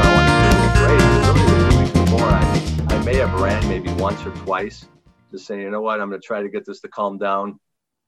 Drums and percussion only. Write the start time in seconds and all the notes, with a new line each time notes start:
0.03 kick, snare, closed hi-hat, high conga, shekere
0.15 snare, closed hi-hat, high conga, shekere
0.27 closed hi-hat, claves, shekere
0.39 shekere
0.51 kick, open hi-hat, high conga, low conga, shekere
0.62 claves, shekere
0.75 kick, closed hi-hat, shekere
0.88 shekere
0.99 snare, closed hi-hat, high conga, claves, shekere
1.12 snare, low conga, shekere
1.22 closed hi-hat, shekere
1.35 snare, high conga, claves, shekere
1.47 closed hi-hat, high conga, low conga, shekere
1.59 closed hi-hat, shekere
1.70 kick, closed hi-hat, high conga, low conga, claves, shekere
1.84 snare
1.95 snare, closed hi-hat, shekere
2.06 snare, high conga, shekere
2.18 closed hi-hat, claves, shekere
2.30 kick, high conga
2.42 kick, open hi-hat, shekere
2.54 snare, claves, shekere
2.66 snare, closed hi-hat, high conga, shekere
2.79 low conga
2.89 kick, snare, closed hi-hat, high conga, claves, shekere
3.02 closed hi-hat, shekere
3.13 kick, closed hi-hat, high conga, shekere
3.25 high conga, claves
3.37 closed hi-hat, shekere
3.50 low conga, shekere
3.62 kick, snare, high conga, low conga, claves, shekere
3.86 snare, shekere
3.98 snare, high conga, shekere
4.10 snare, high conga, claves, shekere
4.23 high conga
4.34 snare, shekere
4.47 snare, high conga, claves, shekere
4.58 snare, high conga, shekere
4.71 low conga
4.82 snare, high conga, claves, shekere
4.95 snare, shekere
5.06 kick, snare, high conga, shekere
5.19 high conga, claves
5.31 snare, shekere
5.43 snare, shekere